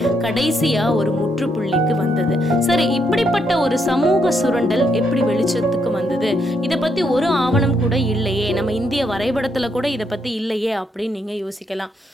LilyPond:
<<
  \new Staff \with { instrumentName = "Felt piano" } { \time 3/4 \key bes \minor \tempo 4 = 71 << { des''4 c''4 ges''4 | f''4 f''4 ees''4 | des''8 c''8 des''4 r4 | bes'2. | } \\ { r2. | r2. | r2. | r4 <f' bes' c''>2 | } >> }
  \new Staff \with { instrumentName = "Felt piano" } { \time 3/4 \key bes \minor \tuplet 3/2 { bes,8 bes8 ees8 ees'8 aes'8 ees'8 ees8 bes8 ees8 } | bes,16 c''16 des'16 f8 c''16 des'16 f8 c''16 des'16 f16 | bes,16 c''16 des'16 f8 c''16 des'16 f8 c''16 des'16 f16 | <bes,, f,>2. | }
>>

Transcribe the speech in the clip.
கடைசியாக ஒரு முற்றுப்புள்ளிக்கு வந்தது. சரி இப்படிப்பட்ட ஒரு சமூக சுரண்டல் எப்படி வெளிச்சத்துக்கு வந்தது? இதை பற்றி ஒரு ஆவணம் கூட இல்லையே. நம்ம இந்திய வரைபடத்தில் கூட இதை பற்றி இல்லையே அப்படின்னு நீங்கள் யோசிக்கலாம்.